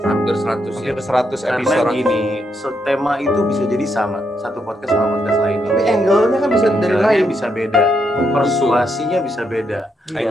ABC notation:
X:1
M:4/4
L:1/8
Q:1/4=74
K:G#phr
V:1 name="Upright piano"
[^B,G]4 [D^B] [DB]2 z | [G=d]4 [Ge] [Ge] [Ec] [Fd] | [Ge]3 [G=f]3 z2 |]
V:2 name="Upright piano" clef=bass
[G,,F,] z6 z | [G,,G,=D]4 [G,,G,D] z3 | [A,,G,C] z3 [C,^E,B,]3 z |]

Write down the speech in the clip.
hampir 100 Hampir ya. 100 Karena episode. gini, so, tema itu bisa jadi sama satu podcast sama podcast lainnya. Tapi angle-nya kan bisa dari Angle-nya lain. bisa beda, persuasinya bisa beda, iya.